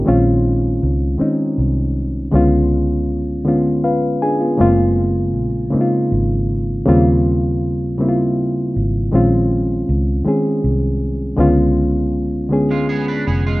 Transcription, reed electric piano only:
X:1
M:6/8
L:1/16
Q:3/8=53
K:Bbm
V:1 name="Reed electric piano"
[B,E] z8 z3 | z8 [F_cf]2 [=DAa] [_CF]- | [_CF] z8 z3 | z12 |
z12 | z12 |]
V:2 name="Reed electric piano"
[E,A,CDF]4- [E,A,CDF] z [E,A,CDE]4- [E,A,CDE] z | [=D,A,_C_DF]4- [=D,A,C_DF] z [=D,A,C_DF]4- [=D,A,C_DF] z | [D,A,B,CF]4- [D,A,B,CF] z [D,A,B,CEF]4- [D,A,B,CEF] z | [D,=G,B,CF]4- [D,G,B,CF] z [D,G,B,C=EF]4- [D,G,B,CEF] z |
[E,A,CDF]4- [E,A,CDF] z [E,A,CDA]4- [E,A,CDA] z | [=D,A,_C_DF]4- [=D,A,C_DF] z [=D,A,C_DA]4- [=D,A,C_DA] z |]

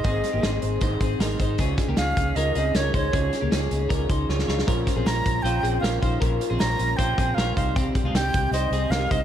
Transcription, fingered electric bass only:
X:1
M:4/4
L:1/16
Q:1/4=156
K:Dblyd
V:1 name="Fingered electric bass" clef=bass
A,,,2 z A,,, A,,,2 A,,,2 A,,,2 A,,,2 A,,,2 A,,,2 | D,,2 z D,, D,,2 D,,2 D,,2 D,,2 D,,2 D,,2 | D,,2 z D,, D,,2 D,,2 D,,2 D,,2 D,,2 D,,2 | B,,,2 z B,,, B,,,2 B,,,2 B,,,2 B,,,2 B,,,2 B,,,2 |
B,,,2 z B,,, B,,,2 B,,,2 B,,,2 B,,,2 B,,,2 C,,2- | C,,2 z C,, C,,2 C,,2 C,,2 C,,2 C,,2 C,,2 |]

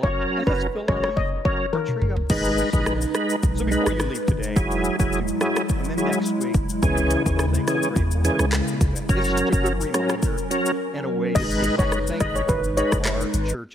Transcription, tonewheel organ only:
X:1
M:4/4
L:1/16
Q:1/4=106
K:G#m
V:1 name="Tonewheel organ"
[F,CA]3 [F,CA] z2 [F,CA] z3 [F,CA] z4 z | [G,DB]3 [G,DB] z2 [G,DB] z3 [G,DB] z4 z | [F,EG]3 [F,EG] z2 [F,EG] z3 [F,EG] z4 z | [E,CG]3 [E,CG] z2 [E,CG] z3 [E,CG] z4 z |
[F,CA]3 [F,CA] z2 [F,CA] z3 [F,CA] z4 z | [G,DB]3 [G,DB] z2 [G,DB] z3 [G,DB] z4 z |]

